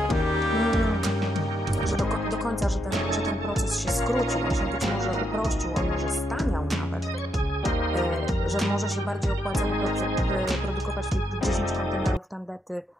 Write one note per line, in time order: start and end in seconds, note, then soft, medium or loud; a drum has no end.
0.00 0.12 C#3 medium
0.00 0.12 G#3 medium
0.00 0.10 A#3 medium
0.00 0.10 C#4 medium
0.00 0.12 F4 medium
0.00 0.12 G#4 medium
0.09 0.69 D#2 loud
0.09 1.95 D#3 medium
0.09 1.01 D#3 medium
0.09 1.94 G3 medium
0.09 1.95 G3 medium
0.09 1.36 G3 medium
0.09 1.95 A#3 medium
0.09 1.33 A#3 medium
0.09 1.95 C#4 soft
0.09 1.95 C#4 medium
0.09 1.33 C#4 medium
0.09 1.96 D#4 medium
0.09 0.16 F#4 medium
0.09 0.18 F#4 medium
0.09 1.36 G4 loud
0.09 kick loud
0.09 ride medium
0.17 1.98 G4 medium
0.17 1.99 G4 medium
0.42 ride soft
0.73 1.02 F2 medium
0.73 kick medium
0.73 ride medium
1.04 1.63 G2 medium
1.04 snare medium
1.04 clap loud
1.04 ride medium
1.22 snare medium
1.36 high tom medium
1.36 ride soft
1.67 1.96 G1 medium
1.67 mid tom medium
1.67 ride medium
1.83 floor tom loud
1.99 2.62 G#1 medium
1.99 2.89 G#2 medium
1.99 2.93 G#3 medium
1.99 2.41 G#3 soft
1.99 2.93 C4 medium
1.99 2.41 C4 soft
1.99 2.92 D#4 medium
1.99 2.41 D#4 soft
1.99 2.94 G#4 medium
1.99 2.06 A#4 medium
1.99 kick medium
1.99 closed hi-hat medium
2.07 2.97 C5 medium
2.31 closed hi-hat soft
2.62 2.91 C2 medium
2.62 kick medium
2.62 closed hi-hat medium
2.91 3.52 F1 medium
2.91 3.34 A3 soft
2.91 3.87 A3 medium
2.91 3.34 C#4 soft
2.91 3.86 C#4 soft
2.91 3.35 D#4 soft
2.91 3.88 D#4 soft
2.91 3.87 F4 soft
2.91 3.00 G4 medium
2.91 3.09 C#5 medium
2.91 clap medium
2.91 closed hi-hat medium
2.95 snare medium
3.00 3.91 G#4 medium
3.09 3.25 A4 medium
3.24 3.31 C#5 medium
3.24 closed hi-hat soft
3.41 3.54 A4 medium
3.55 3.85 G#1 medium
3.55 3.70 A4 medium
3.55 kick medium
3.55 closed hi-hat medium
3.71 3.78 G#4 medium
3.87 4.51 A#1 medium
3.87 4.78 A#2 medium
3.87 4.80 A#3 medium
3.87 4.78 A#3 soft
3.87 4.66 C#4 soft
3.87 4.82 C#4 medium
3.87 4.81 F4 medium
3.87 4.78 F4 medium
3.87 4.82 A#4 medium
3.87 4.83 C#5 medium
3.87 kick medium
3.87 closed hi-hat medium
4.19 4.50 D#4 medium
4.19 closed hi-hat soft
4.50 4.83 C#2 medium
4.50 4.67 D#4 medium
4.50 kick medium
4.50 closed hi-hat medium
4.67 4.83 C#4 medium
4.82 5.45 G#1 loud
4.82 5.73 G#2 medium
4.82 5.24 F#3 medium
4.82 5.76 A#3 medium
4.82 5.24 A#3 soft
4.82 5.77 C4 medium
4.82 4.97 C4 medium
4.82 5.75 F4 medium
4.82 5.77 F#4 medium
4.82 5.76 G#4 medium
4.82 5.24 F5 medium
4.82 snare loud
4.82 clap medium
4.82 closed hi-hat medium
5.13 6.04 D#4 medium
5.13 closed hi-hat soft
5.45 5.74 C2 medium
5.45 kick medium
5.45 closed hi-hat medium
5.75 6.36 C#2 medium
5.75 6.67 C#3 medium
5.75 7.61 G#3 medium
5.75 6.18 G#3 soft
5.75 7.61 C#4 medium
5.75 6.18 C#4 soft
5.75 7.62 F4 medium
5.75 6.19 F4 soft
5.75 7.62 G#4 medium
5.75 7.63 C#5 medium
5.75 kick medium
5.75 closed hi-hat medium
6.08 closed hi-hat soft
6.39 6.69 D#2 medium
6.39 kick medium
6.39 closed hi-hat medium
6.70 7.30 F2 medium
6.70 snare loud
6.70 clap medium
6.70 closed hi-hat medium
7.02 7.15 D#5 medium
7.02 closed hi-hat soft
7.14 7.18 C5 medium
7.18 7.25 C#5 loud
7.33 7.63 C#2 medium
7.33 7.66 G#4 medium
7.33 kick medium
7.33 closed hi-hat medium
7.63 8.25 D#2 medium
7.63 8.56 D#3 medium
7.63 8.06 G3 soft
7.63 9.50 G3 medium
7.63 8.06 A#3 soft
7.63 9.50 A#3 medium
7.63 8.07 D#4 soft
7.63 9.51 D#4 medium
7.63 7.98 C5 medium
7.63 kick medium
7.63 closed hi-hat medium
7.67 9.51 G4 medium
7.67 9.52 A#4 medium
7.97 8.14 A#4 medium
7.97 closed hi-hat soft
8.13 8.29 C5 medium
8.28 8.58 F2 medium
8.28 8.93 A#4 medium
8.28 kick medium
8.28 closed hi-hat medium
8.59 9.19 G2 medium
8.59 snare medium
8.59 clap medium
8.59 closed hi-hat medium
8.91 9.05 G4 medium
8.91 closed hi-hat soft
9.23 9.52 G1 medium
9.23 9.40 A#4 medium
9.23 kick medium
9.23 closed hi-hat medium
9.38 9.54 G4 medium
9.53 10.14 G#1 medium
9.53 10.45 G#2 medium
9.53 11.39 G#3 medium
9.53 10.45 G#3 soft
9.53 11.39 C4 medium
9.53 10.45 C4 soft
9.53 11.39 D#4 medium
9.53 10.46 D#4 soft
9.53 11.40 G#4 medium
9.53 9.88 G#4 medium
9.53 9.62 A#4 soft
9.53 kick medium
9.53 closed hi-hat medium
9.63 11.43 C5 medium
9.86 9.98 A#4 medium
9.86 closed hi-hat soft
9.98 10.02 G4 medium
10.02 10.18 G#4 medium
10.17 10.47 A#1 medium
10.17 10.51 A#4 medium
10.17 kick medium
10.17 closed hi-hat medium
10.48 11.07 C2 medium
10.48 11.39 G#4 medium
10.48 snare loud
10.48 clap medium
10.48 closed hi-hat medium
10.80 closed hi-hat soft
11.11 11.41 G1 medium
11.11 kick medium
11.11 closed hi-hat medium
11.41 12.02 F1 loud
11.41 12.17 G3 soft
11.41 12.17 A3 soft
11.41 12.17 C4 medium
11.41 12.17 D#4 medium
11.41 12.17 F4 medium
11.41 11.50 G#4 medium
11.41 12.17 C5 medium
11.41 kick medium
11.41 closed hi-hat medium
11.45 12.17 D#4 medium
11.50 12.17 A4 medium
11.75 closed hi-hat soft
12.06 12.17 G1 medium
12.06 kick medium
12.06 closed hi-hat medium